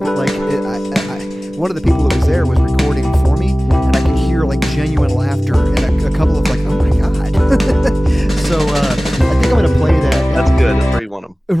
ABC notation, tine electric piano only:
X:1
M:4/4
L:1/16
Q:1/4=131
K:Clyd
V:1 name="Tine electric piano"
[G,DAB]2 z [G,DAB]4- [G,DAB] z8 | [C,CEG]4 z2 [C,CEG]3 z [C,CEG]4 z2 | [C,CEG]2 z [E,CEA]4- [E,CEA] z8 | [G,DAB]4 z2 [G,DAB]3 z [G,DAB]4 z2 |
[G,DAB]2 z [G,DAB]4- [G,DAB] z8 | [C,CEG]4 z2 [C,CEG]3 z [C,CEG]4 z2 |]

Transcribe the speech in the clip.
But like, it, I, I, one of the people that was there was recording for me, and I could hear like genuine laughter and a, a couple of like, "Oh my god!" so uh, I think I'm gonna play that. At That's the, good. That's where you want them.